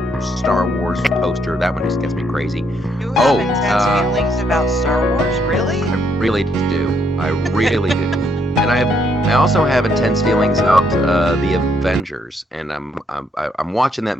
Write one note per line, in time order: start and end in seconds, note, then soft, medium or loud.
0.00 0.16 B3 soft
0.00 0.15 D#4 soft
0.00 0.16 F4 medium
0.00 0.43 F#4 medium
0.00 0.16 A#4 medium
0.00 0.16 C#5 medium
0.00 0.43 D#5 medium
0.00 0.16 F#5 loud
0.14 0.94 B1 medium
0.44 1.78 A#3 medium
0.44 1.78 B3 soft
0.44 1.11 F#4 medium
0.44 1.10 D#5 medium
0.98 1.78 B1 medium
1.11 1.79 F#4 medium
1.11 1.83 D#5 medium
1.80 2.14 A#1 medium
1.80 2.27 A#3 soft
1.80 2.27 C#4 soft
1.80 2.80 F4 medium
1.80 2.78 C#5 medium
2.17 2.80 A#1 medium
2.84 3.15 A#1 medium
3.16 4.15 B1 medium
3.16 3.51 B2 medium
3.16 5.49 D#3 medium
3.16 3.51 D#3 medium
3.16 5.49 F#3 soft
3.16 3.51 F#3 medium
3.16 5.50 B3 medium
3.16 3.51 B3 medium
3.16 3.50 D#4 medium
3.16 3.49 B4 medium
3.16 3.52 G#5 loud
3.49 3.85 B3 soft
3.49 3.85 D#4 soft
3.49 3.84 B4 medium
3.49 4.20 F#5 medium
3.49 4.15 A#5 medium
3.53 3.84 F#3 soft
3.85 4.18 B2 medium
3.85 4.19 D#3 medium
3.85 4.19 F#3 medium
3.85 4.19 B3 medium
3.85 4.18 D#4 medium
3.85 4.16 B4 medium
4.17 5.19 B1 medium
4.17 4.50 F#3 soft
4.17 4.51 B3 soft
4.17 4.52 D#4 soft
4.17 4.26 F#4 medium
4.17 4.52 B4 medium
4.17 4.25 D#5 medium
4.51 4.85 F#3 medium
4.51 4.86 B3 medium
4.51 4.85 D#4 medium
4.51 4.84 F#4 medium
4.51 4.84 B4 medium
4.51 4.86 D#5 medium
4.85 5.18 F#3 soft
4.85 5.19 B3 soft
4.85 5.19 D#4 medium
4.85 5.02 D#4 medium
4.85 5.19 B4 medium
4.85 5.03 B4 medium
5.02 5.19 F4 medium
5.02 5.20 C#5 medium
5.19 5.51 G#1 medium
5.19 5.53 B2 medium
5.19 5.53 D#3 medium
5.19 5.53 F#3 medium
5.19 5.53 B3 medium
5.19 5.54 D#4 medium
5.19 5.52 F#4 medium
5.19 5.52 B4 loud
5.19 5.54 D#5 medium
5.53 6.84 F#1 medium
5.53 5.98 F#3 soft
5.53 5.98 G#3 soft
5.53 5.99 A#3 medium
5.53 5.86 C#4 soft
5.53 6.85 F#4 medium
5.53 5.86 G#4 medium
5.53 5.87 A#4 medium
5.53 6.84 C#5 medium
5.86 6.20 F#3 medium
5.86 6.21 C#4 medium
5.86 6.21 G#4 medium
5.86 6.19 A#4 medium
6.20 6.53 C#4 soft
6.20 6.54 G#4 soft
6.20 6.54 A#4 medium
6.54 6.88 F#3 medium
6.54 6.88 C#4 medium
6.54 6.87 G#4 medium
6.54 6.86 A#4 medium
6.87 7.85 F#1 medium
6.87 7.20 C#4 soft
6.87 7.22 G#4 medium
6.87 7.21 A#4 medium
7.20 7.55 F#3 medium
7.20 7.55 C#4 medium
7.20 7.55 G#4 medium
7.20 7.53 A#4 medium
7.55 7.88 C#4 soft
7.55 7.88 G#4 medium
7.55 7.89 A#4 medium
7.88 8.20 F#1 medium
7.88 8.22 F#3 medium
7.88 8.23 C#4 medium
7.88 8.22 G#4 medium
7.88 8.20 A#4 medium
8.22 8.54 F#1 medium
8.22 8.57 C#4 soft
8.22 8.56 G#4 soft
8.22 8.56 A#4 medium
8.55 9.53 G#1 medium
8.55 8.90 G#2 medium
8.55 8.90 D#3 medium
8.55 9.53 D#3 medium
8.55 9.54 G#3 soft
8.55 8.90 G#3 medium
8.55 9.54 B3 medium
8.55 8.90 B3 medium
8.55 8.89 D#4 medium
8.55 8.88 G#4 medium
8.55 8.88 B4 medium
8.55 8.92 G#5 loud
8.89 9.23 G#3 soft
8.89 9.23 B3 medium
8.89 9.24 D#4 medium
8.89 9.23 G#4 medium
8.89 9.54 A#4 medium
8.89 9.60 F#5 medium
9.23 9.57 G#2 medium
9.23 9.58 D#3 medium
9.23 9.58 G#3 medium
9.23 9.57 B3 medium
9.23 9.56 D#4 medium
9.23 9.55 G#4 medium
9.56 10.55 G#1 medium
9.56 9.88 G#3 soft
9.56 9.90 B3 soft
9.56 9.91 D#4 medium
9.56 9.90 F#4 medium
9.56 9.91 G#4 medium
9.56 9.89 D#5 medium
9.90 10.24 G#3 medium
9.90 10.25 B3 medium
9.90 10.24 D#4 medium
9.90 10.23 G#4 medium
9.90 10.22 G#4 medium
9.90 10.26 D#5 medium
10.24 10.57 G#3 medium
10.24 10.57 B3 medium
10.24 10.58 D#4 medium
10.24 10.42 D#4 medium
10.24 10.58 G#4 medium
10.24 10.42 B4 medium
10.41 10.58 F#4 medium
10.41 10.56 D#5 medium
10.57 10.90 F#1 medium
10.57 10.92 G#2 medium
10.57 10.92 D#3 medium
10.57 10.92 G#3 medium
10.57 10.92 B3 medium
10.57 10.93 D#4 loud
10.57 10.90 G#4 medium
10.57 10.91 G#4 medium
10.57 10.93 D#5 medium
10.92 12.00 C#2 medium
10.92 12.00 F3 medium
10.92 12.00 G#3 soft
10.92 12.00 C#4 medium
10.92 11.26 C#4 medium
10.92 11.26 F4 medium
10.92 12.00 F4 medium
10.92 11.26 G#4 medium
10.92 12.00 C#5 medium
11.26 11.60 C#3 medium
11.26 11.60 G#3 medium
11.26 11.60 C#4 medium
11.26 11.60 F4 medium
11.26 11.58 G#4 medium
11.60 11.94 C#4 soft
11.60 11.94 F4 soft
11.60 11.94 G#4 medium
11.94 12.00 C#3 medium
11.94 12.00 G#3 medium
11.94 12.00 C#4 medium
11.94 12.00 F4 medium
11.94 12.00 G#4 loud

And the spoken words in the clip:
Star Wars poster. That one just gets me crazy. You have Oh, intense uh, feelings about Star Wars, really? I really do. I really do. And I have I also have intense feelings about uh, the Avengers, and I'm I'm I'm watching that